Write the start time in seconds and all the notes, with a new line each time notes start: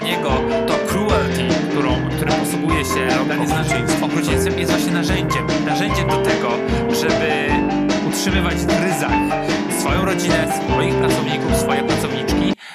Already playing: C3
0.08 C3 E3 A3 A#3 C4 D4 E4 A5, muted upright bass stroke, snare
0.29 G1 A2 C3 A#3 G5, kick, snare
0.49 C3 A#3 E5, snare
0.69 G2 C3 A3 D5, snare, hi-hat pedal
0.89 C3 A3 C5, muted upright bass stroke, floor tom
1.09 F2 C3 A4, kick, snare, crash
1.29 F2 C3, snare
1.49 F2 D3 D#3 A3 C4 F4, snare, hi-hat pedal
1.68 F2 D3 G3 A3 C4 D#4 F4, muted upright bass stroke, snare
1.79 snare
1.89 C2 F2 C3 D#3, kick, snare
2.09 F2 D#3, snare
2.27 F2 D3 D#3 A3 C4 F4 F#5, snare, hi-hat pedal
2.31 G5
2.49 F2 D3 C4 F4, muted upright bass stroke, snare
2.68 F2 C3 C6, kick, snare
2.88 F2 C3 G3 A3 D#4 C6, snare
3.06 F2 D3 D#3 A3 C4 F#5, snare, hi-hat pedal
3.10 F4 G5
3.29 F2 D3 C4 F4, muted upright bass stroke, snare
3.49 C2 F2 C3 D#3 G5, kick, snare
3.68 F2 D#3 G3 A3 D#4 F5, snare
3.88 F2 D3 D#3 A3 C4 F4, snare, hi-hat pedal
4.09 F2 D3 C4 F4, muted upright bass stroke, snare
4.29 F2 C3 G3 A3 D#4, kick, snare
4.48 F2 C3, snare
4.68 F2 D3 D#3 A3 C4 F4, snare, hi-hat pedal
4.88 F2 D3 C4 F4, muted upright bass stroke, snare
5.08 C2 F2 C3 D#3 G3 A3 D#4, kick, snare
5.28 F2 D#3 C6, snare
5.48 F2 D3 D#3 A3 C4 F4, snare, hi-hat pedal
5.66 F2 D3 C4 F4 F#5, muted upright bass stroke, snare
5.71 G5
5.88 C2 C3 G3 C6, kick, snare
6.07 C3 E3 G3 A#3 D4 G5 A#5, snare
6.27 C3 E3 A3 A#3 C4 E4, snare, hi-hat pedal
6.48 C3 A3 C4 E4, muted upright bass stroke, snare
6.68 A#1 G2 C3 A#3, kick, snare
6.88 C3 E3 A#3 D4, muted upright bass stroke, snare
7.08 A1 C3 E3 A3 A#3 C4 E4 E5, snare, hi-hat pedal
7.28 C3 A3 C4 E4 G5, muted upright bass stroke, snare
7.47 G1 G2 D3 F3 G3 A3 B3 A5, kick, snare
7.69 G2 D3 G5, snare
7.89 G2 E3 G3 B3 F4, snare, hi-hat pedal
8.08 G2 E3 B3 F4, muted upright bass stroke, snare
8.29 D2 G2 D3 F3, kick, snare
8.48 G2 F3, snare
8.68 G2 E3 G3 B3 F4 E5, snare, hi-hat pedal
8.88 G2 E3 B3 F4 G5, muted upright bass stroke, snare
8.99 snare
9.08 G1 G2 D3 G3 A5, kick, snare
9.28 G2 D3 D#5 G5, snare
9.48 G2 E3 G3 B3 F4, snare, hi-hat pedal
9.68 G2 E3 F3 A3 B3 F4, muted upright bass stroke, snare
9.78 snare
9.88 A1 G2 A2 F3, kick, snare
10.08 G2 F3, muted upright bass stroke, snare
10.28 B1 G2 D3 E3 E5, snare, hi-hat pedal
10.48 G2 E3 G5, snare
10.59 snare
10.65 C2 C3 E3 G3 A#3 D4 G#5, kick, snare
10.70 A5
10.89 C3 G3, snare
11.07 C3 E3 A3 A#3 C4 E4, snare, hi-hat pedal
11.28 C3 A3 C4 E4 G5, muted upright bass stroke, snare
11.39 snare
11.48 A#1 G2 C3 A#3 E5, kick, snare
11.68 C3 A#3 G5, muted upright bass stroke, snare
11.87 A1 C3 E3 A3 A#3 C4 E4, snare, hi-hat pedal
12.08 C3 A3, muted upright bass stroke, snare
12.27 G1 G2 D3 F3 G3 A3 B3, kick, snare
12.48 G2 D3, snare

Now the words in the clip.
niego to cruelty, którą, którym posługuje się Logan, jest, Okrucieństwo, okrucieństwem jest właśnie narzędziem. Narzędziem do tego, żeby utrzymywać w ryzach swoją rodzinę, swoich pracowników, swoje pracowniczki.